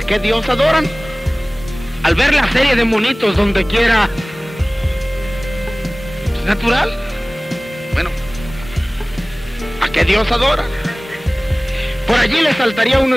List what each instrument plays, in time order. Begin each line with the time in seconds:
Already playing: 808-style bass D#1, synth keys D#3 A#3 F4 G4 D5, ambient pad D#3 A#3 F4 D5
0.01 alto saxophone D5, closed hi-hat
0.43 alto saxophone C5, closed hi-hat
0.84 snare, closed hi-hat
1.26 808-style bass D#1, ambient pad D#4, kick, closed hi-hat
1.68 closed hi-hat
2.09 808-style bass D#1, kick, closed hi-hat
2.34 cross-stick
2.51 snare, closed hi-hat
2.93 alto saxophone A4, closed hi-hat
3.30 synth keys F3 D#4
3.35 808-style bass F1, ambient pad G3 G4 D5, synth keys G4 C5, kick, closed hi-hat
3.40 synth keys D5
3.76 alto saxophone A#4, closed hi-hat
4.18 snare, closed hi-hat
4.59 808-style bass F1, alto saxophone C5, kick, closed hi-hat
4.84 808-style bass F1, kick
5.01 closed hi-hat
5.43 alto saxophone C5, closed hi-hat
5.67 cross-stick
5.85 snare, closed hi-hat
6.22 synth keys D#3 A#3
6.26 808-style bass D#1, ambient pad D#3 A#3 F4, synth keys F4 G4, alto saxophone A#4, kick, closed hi-hat
6.32 synth keys D5
6.68 alto saxophone D5, closed hi-hat
7.10 alto saxophone C5, closed hi-hat
7.51 snare, closed hi-hat
7.93 808-style bass D#1, ambient pad G4, kick, closed hi-hat
8.17 closed hi-hat
8.34 closed hi-hat
8.76 808-style bass D#1, kick, closed hi-hat
9.00 cross-stick
9.18 snare, closed hi-hat
9.58 synth keys D#3 A#3 F4 G4, alto saxophone A4, closed hi-hat
9.63 synth keys D5
9.97 synth keys F3 D#4
10.01 808-style bass F1, ambient pad G3 G4, synth keys G4 C5, kick, closed hi-hat
10.07 synth keys D5
10.43 alto saxophone A#4, closed hi-hat
10.84 snare, closed hi-hat
11.26 808-style bass F1, alto saxophone C5, kick, closed hi-hat
11.50 808-style bass F1, kick
11.68 closed hi-hat
12.10 alto saxophone C5, closed hi-hat
12.34 cross-stick
12.52 snare, closed hi-hat
12.89 synth keys D#3 A#3
12.93 808-style bass D#1, ambient pad A#3 F4, synth keys F4 G4, alto saxophone A#4, kick, closed hi-hat
12.99 synth keys D5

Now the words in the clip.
qué Dios adoran? Al ver la serie de monitos donde quiera, ¿es natural? Bueno, ¿a qué Dios adora? Por allí le saltaría uno